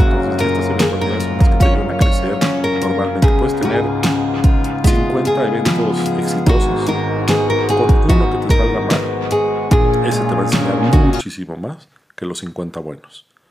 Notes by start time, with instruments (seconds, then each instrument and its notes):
Already playing: steel-string acoustic guitar C#4 F4 A#4
0.00 upright piano F#1 F#2, harmonium F#2 F#3 A#3 F5, steel-string acoustic guitar F#2, nylon-string guitar F#4
0.38 upright piano C#3, steel-string acoustic guitar F4, nylon-string guitar A#4, closed hi-hat
0.79 upright piano A#3, nylon-string guitar G#4, steel-string acoustic guitar A#4, snare, closed hi-hat
1.01 nylon-string guitar A#4
1.20 steel-string acoustic guitar F4, closed hi-hat
1.40 kick, closed hi-hat
1.60 steel-string acoustic guitar C#4, upright piano F4, nylon-string guitar C#5, kick, closed hi-hat
2.00 steel-string acoustic guitar F4, nylon-string guitar C#5, kick, closed hi-hat
2.41 upright piano C#4, steel-string acoustic guitar C#4, snare, closed hi-hat
2.64 nylon-string guitar A#4
2.82 steel-string acoustic guitar A#4, closed hi-hat
3.22 upright piano C#2, steel-string acoustic guitar C#3, harmonium C#3 G#3 B3, nylon-string guitar G#4, kick, closed hi-hat
3.62 upright piano G#2, steel-string acoustic guitar F4, nylon-string guitar G#4, closed hi-hat
4.03 upright piano C#3, steel-string acoustic guitar G#4, snare, closed hi-hat
4.20 nylon-string guitar F#4
4.44 steel-string acoustic guitar F4, kick, closed hi-hat
4.64 closed hi-hat
4.84 upright piano G#3, steel-string acoustic guitar B3, nylon-string guitar F4, kick, closed hi-hat
5.25 steel-string acoustic guitar F4, nylon-string guitar G#4, closed hi-hat
5.65 upright piano F3, steel-string acoustic guitar B3, snare, closed hi-hat
6.06 steel-string acoustic guitar G#4, closed hi-hat
6.46 upright piano G#1 G#2, harmonium G#2 F#4, steel-string acoustic guitar G#3, nylon-string guitar F#4, kick, closed hi-hat
6.87 upright piano D#3, steel-string acoustic guitar D#4, nylon-string guitar A#4, closed hi-hat
7.28 upright piano B3, steel-string acoustic guitar F#4, nylon-string guitar G#4, snare, closed hi-hat
7.50 nylon-string guitar A#4
7.69 steel-string acoustic guitar D#4, nylon-string guitar G#4, closed hi-hat
7.89 kick, closed hi-hat
8.09 steel-string acoustic guitar B3, upright piano D#4, nylon-string guitar F#4, kick, closed hi-hat
8.49 steel-string acoustic guitar D#4, nylon-string guitar A#4, kick, closed hi-hat
8.90 upright piano B3, steel-string acoustic guitar B3, snare, closed hi-hat
9.31 steel-string acoustic guitar F#4, nylon-string guitar G#4, closed hi-hat
9.71 upright piano A#1 A#2, steel-string acoustic guitar A#2, harmonium A#2 A#3 C#4 G#4, nylon-string guitar G#4, kick, closed hi-hat
10.11 upright piano G#3, steel-string acoustic guitar F4, closed hi-hat
10.52 upright piano C#4, steel-string acoustic guitar A#4, snare, closed hi-hat
10.93 steel-string acoustic guitar D#4, nylon-string guitar F#4, kick, closed hi-hat
11.13 steel-string acoustic guitar F4, closed hi-hat